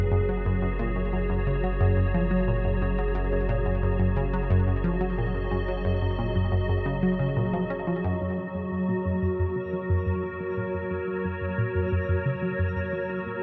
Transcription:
Already playing: analog synth bass F#1, ambient pad F#3 F#4 G#4 B4
0.05 ambient pad C#5
0.12 synth arpeggio sound F#2
0.29 synth arpeggio sound F#3
0.46 synth arpeggio sound F#2
0.62 synth arpeggio sound F#2
0.79 synth arpeggio sound A#2
0.96 synth arpeggio sound F#2
1.13 synth arpeggio sound F#2
1.30 synth arpeggio sound F#2
1.47 synth arpeggio sound C#3
1.64 synth arpeggio sound F#3
1.80 synth arpeggio sound F#2
1.97 synth arpeggio sound F#2
2.14 synth arpeggio sound F3
2.31 synth arpeggio sound F#3
2.48 synth arpeggio sound A#2
2.65 synth arpeggio sound F#2
2.82 synth arpeggio sound F#2
2.98 synth arpeggio sound F#3
3.15 synth arpeggio sound F#2
3.32 synth arpeggio sound F#2
3.49 synth arpeggio sound A#2
3.65 synth arpeggio sound F#2
3.83 synth arpeggio sound F#2
4.00 synth arpeggio sound F#2
4.16 synth arpeggio sound C#3
4.34 synth arpeggio sound F#3
4.50 synth arpeggio sound F#2
4.64 synth arpeggio sound F#2, ambient pad D#5
4.84 synth arpeggio sound F3
5.01 synth arpeggio sound F#3
5.18 synth arpeggio sound A#2
5.35 synth arpeggio sound F#2
5.51 synth arpeggio sound F#2
5.68 synth arpeggio sound F#3
5.85 synth arpeggio sound F#2
6.02 synth arpeggio sound F#2
6.18 synth arpeggio sound A#2
6.35 synth arpeggio sound F#2
6.52 synth arpeggio sound F#2
6.69 synth arpeggio sound F#2
6.86 synth arpeggio sound C#3
7.03 synth arpeggio sound F#3
7.19 synth arpeggio sound C#3
7.36 synth arpeggio sound A#2
7.53 synth arpeggio sound F3
7.70 synth arpeggio sound C#4
7.87 synth arpeggio sound F3
8.04 synth arpeggio sound F#2
8.21 synth arpeggio sound F#2, synth texture A#3 A#4
8.38 synth arpeggio sound F#3
8.55 synth arpeggio sound F#2
8.61 ambient pad A#4
8.71 synth arpeggio sound F#2
8.88 synth arpeggio sound A#2
9.05 synth arpeggio sound F#2
9.22 synth arpeggio sound F#2
9.39 synth arpeggio sound F#2
9.56 synth arpeggio sound C#3, ambient pad C#5
9.73 synth arpeggio sound F#3
9.90 synth arpeggio sound F#2
10.06 synth arpeggio sound F#2
10.23 synth arpeggio sound F3
10.40 synth arpeggio sound F#3
10.57 synth arpeggio sound A#2
10.74 synth arpeggio sound F#2
10.91 synth arpeggio sound F#2
11.08 synth arpeggio sound F#3
11.25 synth arpeggio sound F#2
11.41 synth arpeggio sound F#2
11.58 synth arpeggio sound A#2
11.75 synth arpeggio sound F#2
11.92 synth arpeggio sound F#2
12.09 synth arpeggio sound F#2
12.25 synth arpeggio sound C#3
12.42 synth arpeggio sound F#3
12.59 synth arpeggio sound F#2
12.76 synth arpeggio sound F#2
12.93 synth arpeggio sound F3
13.09 synth arpeggio sound F#3
13.26 synth arpeggio sound A#2

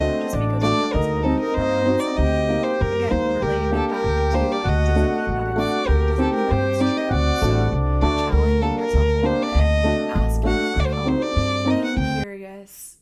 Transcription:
Already playing: accordion C4, violin D#5
0.00 hammered dulcimer A3 D4 F#4
0.32 upright bass A1, accordion D4
0.62 hammered dulcimer A3 D4 F#4, violin D5
0.92 upright bass D2, accordion D#4, violin A#4
1.23 hammered dulcimer C4 D#4 G4, violin A4
1.40 violin A#4
1.54 upright bass G2, violin C5
1.86 hammered dulcimer C4 D#4 F#4
2.00 violin D5
2.17 upright bass D2, accordion G4, violin D#5
2.49 hammered dulcimer A#3 D#4 G4
2.64 violin C5
2.81 upright bass F#2, violin A#4
3.10 upright bass D#2, hammered dulcimer A#3 D#4 G4, violin C5
3.41 upright bass D2, accordion G4, violin A#4
3.71 hammered dulcimer A#3 D4 G4, violin A4
3.90 violin A#4
4.04 upright bass D2
4.33 hammered dulcimer A#3 D4 G4, violin C5
4.52 violin D5
4.64 upright bass D2, accordion F#4
4.69 violin D#5
4.95 hammered dulcimer A3 D4 F#4
5.27 upright bass A1
5.56 hammered dulcimer A3 D4 F#4, violin D5
5.87 upright bass D2, accordion G4, violin A#4
6.18 hammered dulcimer C4 D#4 G4, violin A4
6.34 violin A#4
6.51 upright bass G2, violin C5
6.80 hammered dulcimer C4 D#4 G4, violin D5
6.98 violin D#5
7.09 upright bass D2, accordion F#4, violin D5
7.41 upright bass A1, hammered dulcimer A3 D4 F#4
7.71 upright bass C2, accordion D4
8.02 upright bass D2, hammered dulcimer A3 D4 F#4, violin D5
8.32 upright bass D2, violin A#4
8.62 hammered dulcimer A#3 D4 G4, violin A4
8.79 violin A#4
8.94 upright bass D2
9.23 hammered dulcimer A#3 D4 G4, violin C5
9.43 violin D5
9.55 upright bass D2
9.59 violin D#5
9.83 hammered dulcimer A3 D4 F#4
10.15 upright bass A1
10.43 hammered dulcimer A3 D4 F#4, violin F#5
10.76 upright bass D2, violin D5
10.86 violin C5
10.92 violin D5
11.06 hammered dulcimer C4 D#4 G4, violin C5
11.22 violin D5
11.36 upright bass G2
11.65 hammered dulcimer C4 D#4 A#4
11.71 violin D#5
11.85 violin F#5
11.97 upright bass D2, violin G5

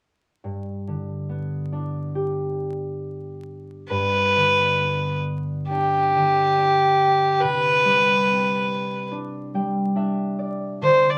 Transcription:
0.44 harp G2
0.88 harp D3
1.29 harp B3
1.72 harp D4
2.15 harp G4
3.88 harp G2, fiddle B4
4.36 harp D3
4.82 harp B3
5.69 harp D4, fiddle G4
6.15 harp D3
6.58 harp D4
7.40 harp C3, fiddle B4
7.85 harp G3
8.27 harp C4
9.11 harp D4
9.54 harp G3 G5
9.96 harp D4 E5
10.39 harp D5
10.82 harp D3, fiddle C5
11.10 fiddle D5

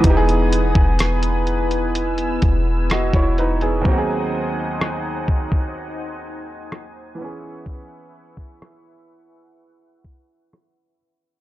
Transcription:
Already playing: analog synth pad B3 D#6
0.00 808-style bass E1, grand piano E3 B3, kick, closed hi-hat
0.05 grand piano D#4, analog synth pad B4 G#5
0.10 grand piano G4
0.17 grand piano G#4
0.29 closed hi-hat
0.53 closed hi-hat
0.75 808-style bass E1, kick
0.99 cross-stick, closed hi-hat
1.23 closed hi-hat
1.47 closed hi-hat
1.71 closed hi-hat
1.95 analog synth pad E6, closed hi-hat
2.18 closed hi-hat
2.42 808-style bass E1, kick, closed hi-hat
2.90 grand piano F#4 D#5, cross-stick, closed hi-hat
3.13 808-style bass E1, grand piano E4 C#5, kick, closed hi-hat
3.38 grand piano D#4 B4, closed hi-hat
3.61 grand piano B3 G#4, closed hi-hat
3.81 grand piano D#2 F#3, analog synth pad D#4 C5 F#5 G#5 D#6, kick
3.86 grand piano C4 D#4
3.91 grand piano F#4
3.98 grand piano G#4
4.81 cross-stick
5.28 kick
5.52 kick
6.72 cross-stick
7.15 grand piano E3 B3, analog synth pad B4 E5 C#6
7.21 grand piano C#4 G#4
7.66 kick
8.37 kick
8.62 cross-stick
9.09 analog synth pad F#5
10.04 kick
10.53 cross-stick

